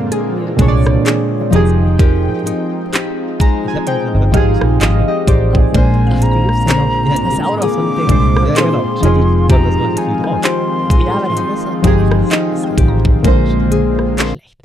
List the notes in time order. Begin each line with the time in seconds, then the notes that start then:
Already playing: A#2 D3 G#3 A#3 C4 D4 F4 G#4 C5
0.12 G#4, closed hi-hat
0.57 C2 A#2 G#3 D4, kick, closed hi-hat
0.62 C#5
0.68 D5
0.86 cross-stick
1.05 G#4, clap, closed hi-hat
1.51 F1 F3 C4 D#4 G4 G5, closed hi-hat
1.56 G#4
1.99 F3 G4 A#4, kick, closed hi-hat
2.46 D#4, closed hi-hat
2.93 G4, clap, closed hi-hat
3.40 G#3 F4 A#5, kick, closed hi-hat
3.68 G#5
3.87 D#4 C5 G5, closed hi-hat
4.15 G1
4.32 G#1 F3 G#3 D#4 G4 F5, kick, closed hi-hat
4.37 G#4
4.61 A#1, cross-stick
4.81 G#1 D#4 G#4 D#5 F5, clap, closed hi-hat
5.08 G4 D#5
5.27 A1 D#4 G4 C5 D5, kick, closed hi-hat
5.55 C4 G#4, kick
5.72 A#1 A#2 D3 G#3 A#3 D4 C5 D5 G#5, kick, closed hi-hat
5.77 C5
6.07 F5
6.21 G#4 A#5, closed hi-hat
6.31 A#5
6.49 cross-stick
6.68 C5, clap, closed hi-hat
7.15 D4, closed hi-hat
7.58 D#6
7.62 G#4 D6, closed hi-hat
8.07 C2 A#2 G#3 D4, kick, closed hi-hat
8.12 C5
8.36 cross-stick
8.56 G#4 C6, clap, closed hi-hat
9.01 F1 D#3 F3 D#4 F4, closed hi-hat
9.05 G#4
9.50 F3 G4 A#5, kick, closed hi-hat
9.97 D#4 G#5, closed hi-hat
10.24 cross-stick
10.43 G4 C5 C6, clap, closed hi-hat
10.90 G#3, kick, closed hi-hat
11.37 D#4, closed hi-hat
11.82 G1 F3 G#3 D#4 G4, kick, closed hi-hat
11.87 G#4
12.12 cross-stick
12.31 D#4 D#5, clap, closed hi-hat
12.63 G5
12.78 A1 G4, kick, closed hi-hat
12.88 A#5
13.05 kick
13.23 A#1 A#2 D3 G#3 A#3 C5, kick, closed hi-hat
13.28 C5
13.71 G#4, closed hi-hat
13.99 cross-stick
14.18 C5, clap, closed hi-hat